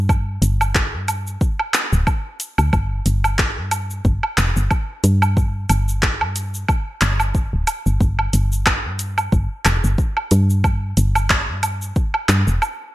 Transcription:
Already playing: G2
0.09 kick, cabasa, low woodblock
0.42 G1, closed hi-hat, cabasa
0.61 cabasa, low woodblock
0.75 kick, clap, cabasa
0.93 G2
1.08 closed hi-hat, cabasa, low woodblock
1.27 cabasa
1.41 kick, cabasa
1.59 low woodblock
1.74 clap, closed hi-hat, cabasa
1.93 D1, cabasa
2.07 kick, cabasa, low woodblock
2.40 closed hi-hat, cabasa
2.58 D2, cabasa, low woodblock
2.73 G1, kick, cabasa, low woodblock
3.06 G1, closed hi-hat, cabasa
3.24 cabasa, low woodblock
3.39 kick, clap, cabasa
3.57 G2
3.71 closed hi-hat, cabasa, low woodblock
3.90 cabasa
4.05 G1, kick, cabasa
4.23 low woodblock
4.38 F1, clap, closed hi-hat, cabasa
4.56 G1, cabasa
4.71 kick, cabasa, low woodblock
5.04 G2, closed hi-hat, cabasa
5.22 cabasa, low woodblock
5.37 kick, cabasa
5.69 G1, closed hi-hat, cabasa, low woodblock
5.88 cabasa
6.03 kick, clap, cabasa
6.21 G2, low woodblock
6.36 closed hi-hat, cabasa
6.54 cabasa
6.68 kick, cabasa, low woodblock
7.01 G1, clap, closed hi-hat, cabasa
7.20 cabasa, low woodblock
7.35 kick, cabasa
7.53 D1
7.67 closed hi-hat, cabasa, low woodblock
7.86 G1, cabasa
8.01 G1, kick, cabasa
8.19 low woodblock
8.33 G1, closed hi-hat, cabasa
8.52 cabasa
8.66 kick, clap, cabasa, low woodblock
8.85 G2
8.99 closed hi-hat, cabasa
9.18 cabasa, low woodblock
9.32 G1, kick, cabasa
9.65 F1, clap, closed hi-hat, cabasa, low woodblock
9.84 G1, cabasa
9.98 kick, cabasa
10.17 low woodblock
10.31 G2, closed hi-hat, cabasa
10.50 cabasa
10.64 kick, cabasa, low woodblock
10.97 G1, closed hi-hat, cabasa
11.15 cabasa, low woodblock
11.30 kick, clap, cabasa
11.49 G2
11.63 closed hi-hat, cabasa, low woodblock
11.82 cabasa
11.96 kick, cabasa
12.14 low woodblock
12.29 G2, clap, closed hi-hat, cabasa
12.47 F1, cabasa
12.62 cabasa, low woodblock

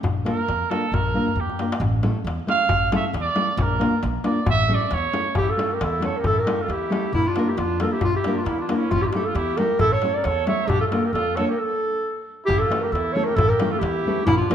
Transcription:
0.03 A#1, darbuka dum
0.17 darbuka tek
0.25 A#3 D4 F4 A#4, darbuka tek
0.48 F2, darbuka tek
0.62 darbuka tek
0.70 A#3 D4 F4 A4 A#4, darbuka tek
0.92 A#1 A#4, darbuka dum
1.06 darbuka tek
1.14 A#3 D4 F4 A#4
1.28 darbuka dum
1.35 F2, darbuka dum
1.40 G4
1.49 darbuka dum
1.59 A#3 D4 F4 A#4, darbuka tek
1.72 darbuka tek
1.80 A1, darbuka dum
1.95 darbuka tek
2.03 A3 C#4 E4 A4, darbuka tek
2.24 E2, darbuka tek
2.39 darbuka tek
2.47 A3 C#4 E4 A4 F5, darbuka tek
2.69 A1, darbuka dum
2.82 darbuka tek
2.92 A3 C#4 E4 A4, darbuka tek
2.96 E5
3.13 E2, darbuka tek
3.21 D5
3.25 darbuka tek
3.35 A3 C#4 E4 A4, darbuka tek
3.57 A#1, darbuka dum
3.62 A#4
3.72 darbuka tek
3.79 A#3 D4 F4 A#4, darbuka tek
4.03 A#1, darbuka tek
4.15 darbuka tek
4.24 A#3 D4 F4 A#4 D5, darbuka tek
4.46 A1 E5, darbuka dum
4.59 darbuka tek
4.68 A3 C#4 E4 A4
4.74 D5
4.91 E2 C#5, darbuka tek
5.13 A3 C#4 E4 A4, darbuka tek
5.26 darbuka tek
5.35 A1 G4, darbuka dum
5.40 E4
5.48 F4 A4, darbuka tek
5.57 A3 C#4 E4 A4, darbuka tek
5.71 G4 A#4, darbuka tek
5.81 E2 E4 A4, darbuka tek
6.00 A3 C#4 E4 A4, darbuka tek
6.05 A4 C#5
6.17 G4 A#4
6.24 A1 A4, darbuka dum
6.28 E4
6.38 A#4, darbuka tek
6.42 C#4 G4
6.46 A3 E4 A4, darbuka tek
6.59 F4 A4, darbuka tek
6.68 E2 E4 G4, darbuka tek
6.90 A3 C#4 E4 A4, darbuka tek
7.13 A#1 A#3 E4, darbuka dum
7.26 D4 F4, darbuka tek
7.36 A#3 D4 F4 A#4, darbuka tek
7.48 E4 G4, darbuka tek
7.57 F2 D4 F4, darbuka tek
7.80 A#3 D4 F4 A4 A#4, darbuka tek
7.92 E4 G4
8.01 A#1 D4 F4, darbuka dum
8.14 E4 G4
8.24 A#3 D4 F4 A#4, darbuka tek
8.35 D4 F4
8.45 E2 A#3 E4, darbuka tek
8.59 D4 F4, darbuka tek
8.68 A#3 D4 F4 A#4, darbuka tek
8.76 C#4 E4
8.82 darbuka tek
8.90 A1 C#4 F4, darbuka dum
9.02 E4 G4, darbuka tek
9.06 D4 F4
9.12 A3 C#4 E4 G4, darbuka tek
9.16 A4
9.25 F4 A4, darbuka tek
9.35 E2 E4 G4, darbuka tek
9.57 A3 C#4 E4 G4 A4 A#4, darbuka tek
9.79 A1 E4 A4, darbuka dum
9.92 A4 C#5, darbuka tek
10.02 A3 C#4 E4 A4, darbuka tek
10.13 D5, darbuka tek
10.18 A#4
10.24 E2 A4 C#5, darbuka tek
10.47 A3 C#4 E4 A4 C#5 E5, darbuka tek
10.67 A#1 D4 G4, darbuka dum
10.80 F4 A4, darbuka tek
10.86 F4 A4
10.90 A#3 D4 F4 A4 A#4, darbuka tek
11.05 G4 A#4, darbuka tek
11.13 F2 F4 A4, darbuka tek
11.36 A#3 D4 F4 A4 A#4 C#5, darbuka tek
11.48 G4 A#4
11.59 A4
12.45 A1 E4 G4, darbuka dum
12.59 F4 A4, darbuka tek
12.69 E3 A3 C#4 E4 A4, darbuka tek
12.80 G4 A#4, darbuka tek
12.91 E2 E4 A4
12.95 darbuka tek
13.12 E3 A3 C#4 E4 A4 C#5
13.16 A4
13.24 G4 A#4
13.35 A1 E4 A4, darbuka dum
13.48 G4 A#4, darbuka tek
13.60 E3 A3 C#4 E4 A4, darbuka tek
13.71 F4 A4, darbuka tek
13.79 E2 E4 G4, darbuka tek
14.05 E3 A3 C#4 E4 A4
14.25 A#1 A#3 E4, darbuka dum
14.37 D4 F4
14.41 darbuka tek
14.49 F3 A#3 D4 F4 A#4, darbuka tek

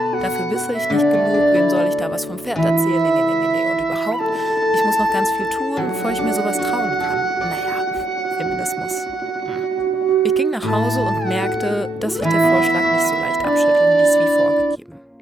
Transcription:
Already playing: B2 D3 A4 B4 D5
0.03 A5
0.13 F#4 F#5
0.54 F#4 F#5
0.74 E5
0.90 D3 D5
0.94 D4
1.13 A3
1.34 D4
1.55 E4
1.76 A4
2.56 E3 E4 E5
4.12 B5
4.19 A4 A5
4.29 A4
4.35 A4
4.41 A4
4.50 A4
4.57 A4
4.62 A4
4.70 A4
4.78 A4
4.93 A4
5.01 A4
5.09 A4
5.16 A4
5.23 A4
5.40 A4
5.72 A5
5.77 F#3 F#5
5.81 F#4
5.88 F#4
5.95 F#4
6.02 F#4
6.09 F#4
6.18 D4 F#4
6.25 F#4
6.33 F#4
6.40 F#4
6.46 F#4
6.55 F#4
6.61 F#4
6.69 F#4
6.76 F#4
6.83 F#4
6.90 F#4
6.99 F#4 A4
7.07 F#4
7.13 F#4
7.21 F#4
7.30 F#4
7.36 F#4
7.41 F#4 D5
7.52 F#4
7.56 F#4
7.62 F#4
7.71 F#4
7.80 F#4
7.87 F#4
7.94 F#4
8.00 F#4
8.07 F#4
8.17 F#4
8.25 F#4
8.31 F#4
8.39 F#4
8.46 F#4
8.52 F#4
8.61 F#4
8.68 F#4
8.77 F#4
8.84 F#4
8.91 F#4
8.98 F#4
9.06 F#4
9.13 F#4
9.21 F#4
9.28 F#4
9.35 F#4
9.42 F#4
9.49 F#4
9.56 F#4
9.63 F#4
9.71 F#4
9.77 F#4
9.86 F#4
9.93 F#4
10.01 F#4
10.09 F#4
10.63 A2 A4
10.67 A5
11.27 F#4 F#5
11.35 F#4
11.42 F#4
11.49 F#4
11.57 F#4
11.62 F#4
11.71 F#4
12.00 D4 B4
12.06 E4
12.10 F#4 A4
12.18 E3 B4 D5
12.24 E4 E5
12.43 B3
12.65 E4
12.84 F#4
13.04 B4
13.44 D4 D5

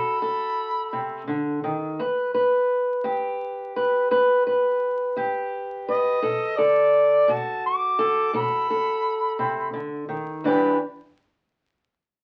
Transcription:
Already playing: B2 F#4 A4 B5
0.22 A4
0.93 C3
1.27 D3
1.64 D#3
1.99 E2 B4
2.34 B4
3.04 E2 G4
3.76 B4
4.11 E2 B4
4.47 B4
5.16 E2 G4
5.88 B4 D#5
6.22 B2 A4
6.58 A4 D5
7.28 B2 F#4 A5
7.66 D6
7.99 A4
8.33 B2 A4 B5
8.70 A4
9.39 C3
9.73 D3
10.09 D#3
10.44 E2 E3 D4 G4 B4 B5

